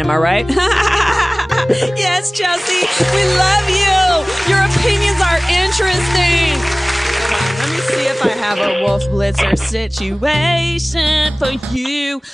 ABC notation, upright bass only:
X:1
M:4/4
L:1/16
Q:1/4=82
K:none
V:1 name="Upright bass" clef=bass
C,,8 G,,2 z6 | C,,8 C,,8 | C,,8 G,,2 z6 | C,,8 C,,6 _B,,, C,, |]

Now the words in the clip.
Am I right? yes, Chelsea, we love you. Your opinions are interesting. Hold on, let me see if I have a Wolf Blitzer situation for you.